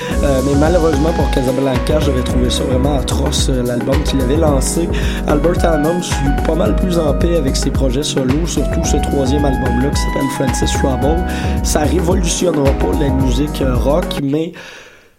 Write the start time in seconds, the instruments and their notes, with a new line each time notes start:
Already playing: soft synth lead B4
0.07 log drum bass C#2, analog synth pad C#3 F#3 G#3 B3 D#4, grand piano F#3 B3 C#4, kick, downlifter, shaker
0.12 grand piano D#4 G#4, soft synth lead C#5
0.26 shaker
0.38 open hi-hat, shaker
0.53 log drum bass C#2, soft synth lead F#5
0.66 kick, shaker
0.80 shaker
0.93 log drum bass B1, soft synth lead G#5, cross-stick, open hi-hat, shaker
1.08 cross-stick, shaker
1.20 kick, shaker
1.35 shaker
1.47 soft synth lead B4, open hi-hat, shaker
1.62 shaker
1.74 soft synth lead C#5, kick, clap, shaker
1.90 log drum bass B1, soft synth lead B4, shaker
2.02 log drum bass C#2, soft synth lead C#5, cross-stick, open hi-hat, shaker
2.17 shaker
2.26 log drum bass C#2, grand piano F#3 B3 C#4, analog synth pad C#4, kick, shaker
2.31 grand piano D#4 B4
2.44 soft synth lead C#5, shaker
2.56 soft synth lead B4, open hi-hat, shaker
2.72 log drum bass C#2
2.84 kick, shaker
2.99 shaker
3.11 log drum bass C#2, open hi-hat, shaker
3.26 cross-stick, shaker
3.38 kick, shaker
3.54 shaker
3.66 open hi-hat, shaker
3.81 cross-stick, shaker
3.93 log drum bass B1, grand piano G#4 B4, kick, clap, shaker
4.08 grand piano B4 D#5, cross-stick, shaker
4.20 log drum bass G#1, grand piano A#4 C#5, open hi-hat, shaker
4.35 log drum bass C#2, grand piano G#4 B4, shaker
4.44 log drum bass G#1, grand piano F#3 A#3 C#4, analog synth pad A#3 D#4, kick, shaker
4.49 grand piano D#4 G#4
4.62 shaker
4.74 open hi-hat, shaker
4.90 log drum bass G#1
5.02 kick, shaker
5.17 shaker
5.29 log drum bass F#1, soft synth lead C#5, cross-stick, open hi-hat, shaker
5.44 cross-stick, shaker
5.56 soft synth lead F#5, kick, shaker
5.72 soft synth lead F#5, shaker
5.84 soft synth lead G#5, open hi-hat, shaker
5.99 shaker
6.11 soft synth lead G#5, kick, clap, shaker
6.26 log drum bass F#1, soft synth lead F#5, shaker
6.38 log drum bass G#1, soft synth lead F#5, cross-stick, open hi-hat, shaker
6.53 soft synth lead D#5, shaker
6.62 log drum bass G#1, grand piano F#3 A#3 C#4, kick, shaker
6.68 grand piano D#4 A#4
6.80 shaker
6.93 open hi-hat, shaker
7.08 log drum bass G#1, shaker
7.20 kick, shaker
7.35 shaker
7.47 log drum bass G#1, open hi-hat, shaker
7.62 cross-stick, shaker
7.75 kick, shaker
7.90 shaker
8.02 open hi-hat, shaker
8.17 cross-stick, shaker
8.29 log drum bass G#1, kick, clap, shaker
8.45 shaker
8.57 log drum bass F#1, soft synth lead E5, open hi-hat, shaker
8.72 log drum bass B1, shaker
8.80 log drum bass C#2, grand piano F#3 B3 C#4, analog synth pad B3, kick, shaker
8.84 grand piano D#4 G#4, soft synth lead F#5
8.99 shaker
9.11 open hi-hat, shaker
9.26 log drum bass C#2, soft synth lead G#5
9.38 kick, shaker
9.53 shaker
9.65 log drum bass B1, soft synth lead G#5, cross-stick, open hi-hat, shaker
9.81 cross-stick, shaker
9.93 soft synth lead B5, kick, shaker
10.08 shaker
10.21 open hi-hat, shaker
10.36 soft synth lead G#5, shaker
10.48 kick, clap, shaker
10.62 log drum bass B1, shaker
10.75 log drum bass C#2, cross-stick, open hi-hat, shaker
10.90 soft synth lead F#5, shaker
10.99 log drum bass C#2, grand piano F#3 B3 C#4, analog synth pad C#4, kick, shaker
11.04 grand piano D#4 A#4
11.17 shaker
11.29 open hi-hat, shaker
11.44 log drum bass C#2
11.57 kick, shaker
11.72 shaker
11.84 log drum bass C#2, open hi-hat, shaker
11.99 cross-stick, shaker
12.11 kick, shaker
12.27 shaker
12.36 grand piano F#3 B3 C#4 D#4 G#4, open hi-hat, shaker
12.54 cross-stick, shaker
12.65 log drum bass B1, grand piano D#5 F#5, kick, clap, shaker
12.81 grand piano F#5 A#5, cross-stick, shaker
12.93 log drum bass G#1, grand piano G#5, open hi-hat, shaker
13.08 log drum bass C#2, grand piano B4 D#5, shaker
13.16 log drum bass G#1, analog synth pad C#3 F#3 G#3 A#3, grand piano F#3 A#3 C#4, kick, shaker
13.22 grand piano D#4 G#4
13.35 shaker
13.47 open hi-hat, shaker
13.63 log drum bass G#1
13.75 kick, shaker
13.90 shaker
14.02 log drum bass F#1, soft synth lead C#5, cross-stick, open hi-hat, shaker